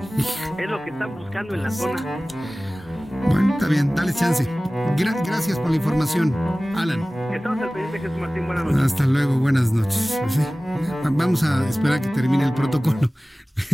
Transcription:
0.10 0.22 A3 soft
0.23 0.36 B3 soft
0.37 0.49 D#3 soft
0.51 0.63 F#3 soft
0.63 0.76 D#3 medium
0.75 0.90 D3 soft
0.89 1.03 C3 soft
1.03 1.18 B2 soft
1.18 1.33 G2 soft
1.34 1.48 A2 medium
1.48 1.62 G2 medium
1.64 1.77 A3 medium
1.79 1.91 B3 medium
1.92 2.04 C4 medium
2.04 2.16 D3 medium
2.17 2.30 E3 soft
2.30 2.42 C3 medium
2.43 2.56 A2 medium
2.56 2.69 G2 medium
2.70 2.82 F#2 soft
2.83 2.95 E2 medium
2.96 3.08 D2 medium
3.08 3.21 C2 medium
3.22 3.35 B3 medium
3.35 3.47 C4 medium
3.49 3.61 D4 medium
3.61 3.74 E3 medium
3.75 3.88 F#3 medium
3.86 4.00 C#2 medium
4.01 4.14 G#3 medium
4.16 4.28 A#3 medium
4.29 4.42 B3 medium
4.43 4.56 E3 medium
4.57 4.71 F#3 medium
4.71 4.84 B2 medium
4.86 4.99 G3 medium
5.00 5.12 A3 medium
5.14 5.26 B3 medium
5.26 5.38 D#3 medium
5.39 5.52 E3 medium
5.52 5.65 B2 medium
5.65 5.78 D#3 medium
5.78 5.91 G3 medium
5.90 6.05 B3 medium
6.05 6.18 D#3 medium
6.17 6.31 A3 medium
6.31 6.45 E2 medium
6.46 6.59 F#3 medium
6.60 6.73 G3 medium
6.74 6.87 A3 medium
6.86 7.00 E3 medium
7.01 7.15 F#3 medium
7.13 7.28 B2 medium
7.29 7.43 G3 medium
7.43 7.58 A3 medium
7.59 7.73 B3 medium
7.75 7.88 D#3 medium
7.89 8.02 E3 medium
8.02 8.87 E2 medium
8.89 9.03 F#2 soft
9.02 9.17 G2 soft
9.16 9.32 B2 soft
9.33 9.49 A2 soft
9.48 9.64 G2 soft
9.64 9.80 F#2 medium
9.78 9.94 G2 medium
9.95 10.09 A3 medium
10.09 10.23 B3 medium
10.23 10.37 C4 medium
10.37 10.50 D3 medium
10.51 10.64 E3 medium
10.62 10.76 F#3 medium
10.75 10.90 E3 medium
10.89 11.03 D3 medium
11.02 11.17 C3 medium
11.16 11.30 B2 medium
11.29 11.44 A2 medium
11.44 11.58 G2 medium
11.60 11.73 G3 medium
11.73 11.86 A3 medium
11.87 12.00 B3 medium
11.99 12.12 G3 medium
12.13 12.26 A3 medium
12.25 12.38 F#3 medium
12.40 12.53 D3 medium
12.54 12.67 C3 medium
12.67 12.81 B2 medium
12.81 12.95 A2 medium
12.97 13.03 G2 medium

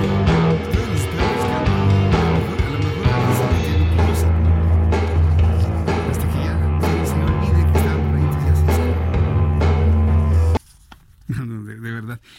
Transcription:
0.00 0.23 G1 loud
0.00 0.26 G2 loud
0.00 ride medium
0.26 0.48 E1 loud
0.26 0.49 E2 loud
0.26 kick loud
0.26 snare loud
0.26 ride loud
0.50 ride medium
0.73 kick loud
0.73 ride loud
0.97 ride medium
1.19 1.63 B1 loud
1.19 1.65 B2 loud
1.19 kick loud
1.19 snare loud
1.19 ride medium
1.45 ride medium
1.65 2.09 G1 loud
1.65 2.11 G2 loud
1.65 kick loud
1.65 ride loud
1.90 ride medium
2.11 2.34 E1 medium
2.11 2.34 E2 loud
2.11 kick loud
2.11 snare loud
2.11 ride loud
2.35 ride medium
2.58 kick loud
2.58 ride loud
2.82 ride medium
3.04 3.49 B1 medium
3.04 3.51 B2 loud
3.04 kick loud
3.04 snare medium
3.18 snare medium
3.29 snare medium
3.41 snare loud
3.50 3.73 A1 loud
3.50 kick loud
3.50 floor tom medium
3.50 crash loud
3.74 3.96 A1 medium
3.74 floor tom medium
3.98 4.20 A1 medium
3.98 snare loud
3.98 floor tom medium
4.21 4.43 A1 medium
4.21 floor tom medium
4.45 4.67 A1 medium
4.45 floor tom medium
4.68 4.90 A1 medium
4.68 floor tom medium
4.91 5.13 G2 loud
4.91 snare loud
4.91 floor tom medium
5.14 5.36 G1 medium
5.14 floor tom medium
5.38 5.81 A1 loud
5.38 kick loud
5.38 floor tom medium
5.63 floor tom medium
5.86 6.07 A1 medium
5.86 snare loud
5.86 floor tom medium
6.10 6.31 A1 medium
6.10 floor tom medium
6.34 6.55 A1 medium
6.34 floor tom medium
6.57 6.78 D2 medium
6.57 floor tom medium
6.80 7.01 E2 medium
6.80 snare loud
6.80 floor tom medium
7.04 7.27 C#2 medium
7.04 floor tom medium
7.27 7.48 D2 loud
7.27 kick loud
7.27 floor tom medium
7.51 7.72 D2 medium
7.51 floor tom medium
7.74 7.95 D2 medium
7.74 snare loud
7.74 floor tom medium
7.98 8.19 D2 medium
7.98 floor tom medium
8.21 8.42 D2 medium
8.21 floor tom medium
8.44 8.65 D2 medium
8.44 floor tom medium
8.67 8.90 B2 medium
8.67 snare loud
8.67 floor tom medium
8.91 9.12 B1 medium
8.91 floor tom medium
9.14 9.57 D2 medium
9.14 kick loud
9.14 floor tom medium
9.37 floor tom medium
9.60 9.83 D2 medium
9.60 snare loud
9.60 floor tom medium
9.84 10.07 D2 medium
9.84 floor tom medium
10.08 10.30 D2 medium
10.08 floor tom medium
10.31 10.52 G2 medium
10.31 floor tom medium
10.54 floor tom medium

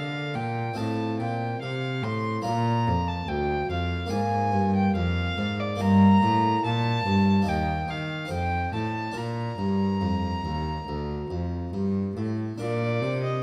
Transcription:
0.00 0.31 D3 soft
0.00 0.37 D3 medium
0.00 0.72 A#3 soft
0.00 0.72 F4 soft
0.00 0.73 D5 soft
0.00 0.36 F5 medium
0.34 0.73 A#2 soft
0.34 0.76 A#2 medium
0.34 0.78 G5 medium
0.74 1.21 A2 medium
0.74 2.39 C4 soft
0.74 2.40 F4 soft
0.74 2.41 D#5 soft
0.74 1.19 A5 medium
0.78 1.16 A2 soft
1.19 1.61 A#2 medium
1.19 1.58 A#2 soft
1.19 1.60 G5 medium
1.61 2.04 C3 soft
1.61 2.00 C3 soft
1.61 2.05 F5 medium
2.03 2.44 A2 medium
2.03 2.41 A2 soft
2.03 2.43 C6 medium
2.42 2.88 A#2 medium
2.42 4.05 A#3 soft
2.42 4.06 F4 soft
2.42 4.08 D5 soft
2.42 3.10 A#5 medium
2.46 2.83 A#2 soft
2.87 3.27 F2 medium
2.87 3.25 F2 medium
3.08 3.30 A5 medium
3.28 3.69 D2 medium
3.28 3.66 D2 soft
3.28 3.70 G5 medium
3.70 4.11 F2 medium
3.70 4.08 F2 soft
3.70 4.11 F5 medium
4.06 5.74 A#3 soft
4.06 5.75 F4 soft
4.06 5.75 D5 soft
4.11 4.49 G#2 soft
4.11 4.55 G#2 medium
4.11 4.73 G#5 medium
4.53 4.91 G2 medium
4.53 4.95 G2 medium
4.76 4.95 G5 medium
4.95 5.37 F2 medium
4.95 5.34 F2 medium
4.95 5.61 F5 loud
5.38 5.80 G#2 medium
5.38 5.77 G#2 medium
5.60 5.82 D5 medium
5.76 7.41 A#3 soft
5.76 7.42 D#4 soft
5.76 7.43 D#5 soft
5.80 6.22 G2 medium
5.80 6.19 G2 medium
5.80 6.65 A#5 loud
6.22 6.61 A2 medium
6.22 6.64 A2 medium
6.64 7.05 A#2 medium
6.64 7.02 A#2 medium
6.64 7.50 A5 loud
7.06 7.47 G2 medium
7.06 7.44 G2 medium
7.42 8.26 A#3 soft
7.42 8.24 D#4 soft
7.42 8.28 D#5 soft
7.47 7.85 D#2 medium
7.47 7.88 D#2 medium
7.47 7.92 G5 medium
7.88 8.27 D#3 medium
7.88 8.31 D#3 medium
7.88 8.32 F5 medium
8.26 9.11 D#4 soft
8.26 9.12 C5 soft
8.30 8.69 F2 medium
8.30 8.73 F2 medium
8.30 8.73 G5 medium
8.73 9.12 A2 soft
8.73 9.15 A2 soft
8.73 9.19 A5 medium
9.12 9.55 A#2 soft
9.12 12.53 D4 soft
9.12 12.54 A#4 soft
9.16 9.58 A#2 medium
9.16 11.74 A#5 medium
9.58 9.98 G2 medium
9.58 10.03 G2 medium
10.01 10.41 F2 soft
10.01 10.44 F2 medium
10.44 10.87 D#2 medium
10.44 10.84 D#2 soft
10.88 11.30 D2 medium
10.88 11.27 D2 soft
11.30 11.69 F2 soft
11.30 11.72 F2 soft
11.73 12.16 G2 medium
11.73 12.13 G2 soft
12.17 12.58 A2 medium
12.17 12.56 A2 soft
12.58 13.03 A#2 medium
12.58 12.99 A#2 soft
12.58 13.42 D4 soft
12.58 13.42 A#4 soft
12.58 13.19 D5 medium
13.01 13.42 C3 medium
13.01 13.40 C3 soft
13.23 13.42 D#5 medium

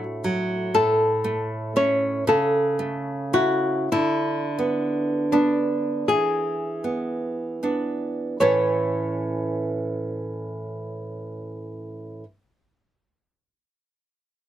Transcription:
0.00 0.70 A2 soft
0.00 0.54 A3 soft
0.00 0.70 F#4 medium
0.24 0.74 F#3 soft
0.74 2.24 A2 soft
0.74 1.72 A4 medium
1.24 1.75 A3 soft
1.76 2.24 A3 soft
1.76 2.24 C#4 soft
1.76 2.24 C#5 medium
2.27 3.88 C#3 soft
2.27 3.30 A4 medium
2.79 3.32 A3 soft
3.33 3.88 A3 soft
3.33 3.88 E4 soft
3.33 3.88 F#4 medium
3.92 6.06 D3 soft
3.92 5.29 E4 soft
4.59 5.31 B3 soft
5.32 6.05 B3 soft
5.32 6.05 D4 soft
5.32 6.06 D4 soft
6.08 8.37 E3 soft
6.08 8.37 G#4 soft
6.84 7.62 B3 soft
7.63 8.37 B3 soft
7.63 8.37 D4 soft
8.40 12.23 A2 soft
8.40 12.23 E3 soft
8.40 12.24 C#4 soft
8.40 12.24 E4 soft
8.40 12.24 A4 soft
8.40 12.23 C#5 soft
8.40 12.24 C#5 soft

